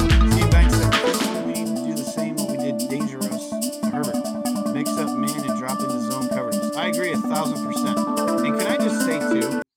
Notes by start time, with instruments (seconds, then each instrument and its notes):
Already playing: synth drone E4 D5
0.00 analog synth bass E1, acid bass A3, supersaw synth E4, closed hi-hat, high woodblock
0.10 supersaw synth A3, kick, clap, closed hi-hat, shaker
0.21 supersaw synth A3, acid bass A3, high woodblock
0.31 analog synth bass A1, supersaw synth A3, acid bass C4, open hi-hat, shaker
0.41 analog synth bass A1, supersaw synth G#4, closed hi-hat, high woodblock, shaker
0.51 supersaw synth A3, acid bass A3, kick, closed hi-hat, shaker
0.62 supersaw synth A3, acid bass B3, clap
0.72 analog synth bass A1, acid bass E4, supersaw synth B4, open hi-hat, high woodblock, shaker
0.83 analog synth bass A1, supersaw synth A3, closed hi-hat, shaker
0.93 supersaw synth A3, acid bass A3, snare, clap, closed hi-hat, high woodblock, shaker
1.04 acid bass C4, supersaw synth B4, snare
1.14 acid bass A3, supersaw synth A3, open hi-hat, high woodblock, shaker
1.21 acid bass G#3, supersaw synth A3, snare, closed hi-hat, shaker
1.34 acid bass A3, synth drone D4 D5, shaker
1.45 acid bass B3
1.55 acid bass A3, shaker
1.66 acid bass A3, shaker
1.76 acid bass B3, shaker
1.86 acid bass A3
1.96 acid bass C4, shaker
2.07 acid bass A3, shaker
2.17 acid bass A3, shaker
2.28 acid bass C4
2.38 acid bass G#3, shaker
2.48 acid bass A3, shaker
2.59 acid bass B3, shaker
2.69 acid bass A3
2.79 acid bass C4, shaker
2.90 acid bass B3, shaker
3.00 acid bass A3, shaker
3.21 acid bass G#3, shaker
3.31 acid bass A3, shaker
3.41 shaker
3.52 acid bass A3
3.62 acid bass C4, shaker
3.72 shaker
3.83 acid bass A3, shaker
3.93 acid bass B3
4.04 acid bass G#3, shaker
4.14 acid bass B3, shaker
4.24 acid bass A3, shaker
4.35 acid bass A3
4.45 acid bass B3, shaker
4.55 acid bass G#3, shaker
4.66 acid bass A3, shaker
4.76 acid bass B3
4.86 acid bass A3, shaker
4.97 acid bass A3, shaker
5.07 acid bass B3, shaker
5.17 acid bass A3
5.28 acid bass C4, shaker
5.38 acid bass A3, shaker
5.48 acid bass A3, shaker
5.59 acid bass C4
5.69 acid bass G#3, shaker
5.79 acid bass A3, shaker
5.89 acid bass B3, shaker
6.00 acid bass A3
6.10 acid bass C4, shaker
6.21 acid bass B3, shaker
6.31 acid bass A3, shaker
6.52 acid bass G#3, shaker
6.62 acid bass A3, shaker
6.72 shaker
6.83 acid bass A3
6.93 acid bass C4, shaker
7.03 shaker
7.14 acid bass A3, shaker
7.24 acid bass B3
7.35 acid bass G#3, shaker
7.45 acid bass B3, shaker
7.55 acid bass A3, shaker
7.66 acid bass A3
7.76 acid bass B3, shaker
7.86 acid bass G#3, shaker
7.97 acid bass A3, supersaw synth E4, synth drone B4, shaker
8.07 supersaw synth A3, acid bass B3
8.17 acid bass A3, supersaw synth A3, synth arpeggio sound C4, shaker
8.28 acid bass A3, synth arpeggio sound C4, supersaw synth E4, shaker
8.38 supersaw synth A3, acid bass B3, shaker
8.48 acid bass A3, supersaw synth A3
8.59 supersaw synth A3, acid bass C4, shaker
8.69 acid bass A3, supersaw synth D4, shaker
8.79 acid bass A3, supersaw synth A3, shaker
8.90 supersaw synth A3, acid bass C4
9.00 acid bass G#3, supersaw synth C4, shaker
9.10 supersaw synth A3, acid bass A3, shaker
9.20 supersaw synth A3, acid bass B3, shaker
9.31 acid bass A3, supersaw synth E4
9.41 supersaw synth A3, synth arpeggio sound A3, acid bass C4, shaker
9.51 supersaw synth A3, acid bass B3, shaker